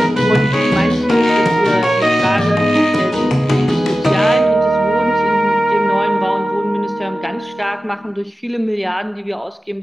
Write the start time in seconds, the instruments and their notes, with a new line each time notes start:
Already playing: upright bass G#1, steel-string acoustic guitar G#3 B3, cuban tres G#4
0.00 steel-string acoustic guitar D#4 G#4
0.16 upright bass B1, steel-string acoustic guitar G#3 B3 D#4 G#4, trumpet B4, cuban tres B4, high bongo, short guiro
0.35 high bongo, high conga, low conga, long guiro
0.53 upright bass C#2, steel-string acoustic guitar G#3 B3 D#4 G#4, cuban tres G#4, trumpet C#5, high bongo, high conga
0.71 upright bass D#2, steel-string acoustic guitar G#3 B3 D#4 G#4, cuban tres B4, high bongo, low bongo, high conga, short guiro
0.90 high bongo, high conga, short guiro
1.03 trumpet B4
1.09 steel-string acoustic guitar D#3 A#3 D#4 F#4, cuban tres A#3, trumpet A#4, high bongo, high conga, long guiro
1.27 cuban tres D#4, high conga
1.46 steel-string acoustic guitar D#3 A#3 D#4 F#4, high bongo, high conga, short guiro
1.64 upright bass A#1, steel-string acoustic guitar A#3 D#4 F#4, cuban tres F#4, high bongo, short guiro
1.83 cuban tres A#4, trumpet C#5, muted steel-string acoustic guitar stroke, high bongo, high conga, long guiro
2.01 steel-string acoustic guitar A#3 D#4 F#4, cuban tres F#4, trumpet D#5, high bongo, high conga
2.20 upright bass G#1, steel-string acoustic guitar D#3 A#3 D#4 F#4, high bongo, low bongo, high conga, short guiro
2.38 trumpet D#5, high bongo, high conga, short guiro
2.57 steel-string acoustic guitar D#3 G#3 B3 D#4 G#4, high bongo, high conga, long guiro
2.75 nylon-string guitar D#4, cuban tres G#4, high conga
2.94 steel-string acoustic guitar G#3 B3 D#4 G#4, nylon-string guitar B4, high bongo, high conga, short guiro
3.12 upright bass D#2, steel-string acoustic guitar G#3 B3 D#4 G#4, nylon-string guitar A#4, cuban tres B4, high bongo, high conga, short guiro
3.31 nylon-string guitar G#4, high bongo, high conga, low conga, long guiro
3.49 steel-string acoustic guitar G#3 B3 D#4 G#4, nylon-string guitar F#4, cuban tres G#4, high bongo, high conga, low conga
3.67 upright bass D#2, steel-string acoustic guitar G#3 B3 D#4 G#4, nylon-string guitar G#4, cuban tres B4, low bongo, high conga, short guiro
3.86 low bongo, high conga, short guiro
4.04 upright bass D#2, steel-string acoustic guitar D#3 G3 A#3 D#4 G4, cuban tres D#4 A#4 D#5, nylon-string guitar G4, trumpet A#4, low bongo, low conga, long guiro